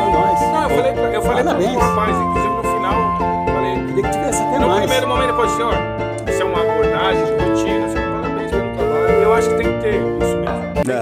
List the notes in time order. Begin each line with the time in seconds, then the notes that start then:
Already playing: A#3 D4 F4 F5
0.00 D5 F5 A5
0.11 F2 A#4 D5 F5, bombo low
0.39 A#3 D4 F4 A#4 D5 F5, bombo low
0.53 D5 F5
0.66 A#2 A#4 D5 F5, bombo low
0.94 A#3 D4 F4 A#4 D5 F5, bombo low
1.09 D5 F5
1.23 F2 A#4 D5 F5, bombo low
1.51 A#3 D4 F4 A#4 D5 F5, bombo rim
1.66 D5 F5
1.78 F2 A4 C5 F5 A5 D6, bombo low
2.06 A3 C4 F4 A4 C5 F5 C6, bombo low
2.21 C5 F5
2.34 C3 A4 C5 F5, bombo low
2.63 A3 C4 F4 A4 C5 F5 C6, bombo low
2.77 C5 F5
2.90 F2 A4 C5 F5, bombo low
3.19 A3 C4 F4 A4 C5 F5 A5, bombo low
3.32 C5 F5
3.47 C3 A4 C5 F5, bombo low
3.75 A3 C4 F4 A4 C5 F5, bombo low
3.88 C5 F5
4.03 D3 A4 D5 F5 G5, bombo low
4.31 A3 D4 F4 A4 D5 F5 A5, bombo low
4.45 D5 F5
4.59 A2 A4 D5 F5, bombo low
4.87 A3 D4 F4 A4 D5 F5 A5, bombo low
5.01 D5 F5 A5 C#6
5.14 D3 A4 D5 F5 D6, bombo low
5.42 A3 D4 F4 A4 D5 F5, bombo low
5.57 D5 F5
5.71 A2 A4 D5 F5, bombo low
5.98 A3 D4 F4 A4 D5 F5, bombo low
6.12 D5 F5
6.26 A2 E4 G4 A4 C#5 E5 A5, bombo low
6.54 A3 C#4 E4 A4 E5 A5, bombo low
6.69 E4 A4 A5
6.82 E2 E4 A4 C#5 E5 A5, bombo low
7.10 A3 C#4 E4 A4 E5 A5, bombo low
7.24 E4 A4 A5
7.38 A2 E4 F4 A4 C#5 E5 A5, bombo low
7.47 E4
7.66 A3 C#4 E4 A4 C#5 E5 A5, bombo low
7.81 E4 A4 A5
7.95 E2 E4 A4 C#5 E5 A5, bombo low
8.22 A3 C#4 E4 A4 E5 A5, bombo low
8.38 E4 A4 A5
8.52 A#2 G4 A#4 D5 F5, bombo low
8.77 A#3 D4 F4 A4 A#4 D5 F5, bombo low
8.94 D5 F5
9.07 F2 A#4 D5 F5, bombo low
9.35 A#3 D4 F4 A#4 D5 F5, bombo low
9.50 D5 F5
9.62 A#2 F4 A#4 D5 F5, bombo low
9.90 A#3 D4 F4 G4 A#4 D5 F5, bombo low
9.95 F4
10.05 D5 F5
10.19 F2 A#4 D5 F5, bombo low
10.47 A#3 D4 F4 A#4 D5 F5, bombo rim, bombo low
10.61 D5 F5
10.75 F2 A4 C5 D5 F5 A5, bombo low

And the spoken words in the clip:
para nós. Não, eu falei, pra, eu falei pro Parabéns. rapaz, inclusive no final, falei. Queria que tivesse até no mais. primeiro momento, depois, senhor, isso é uma abordagem de rotina, senhor, parabéns pelo trabalho. Eu acho que tem que ter isso mesmo. Tem É.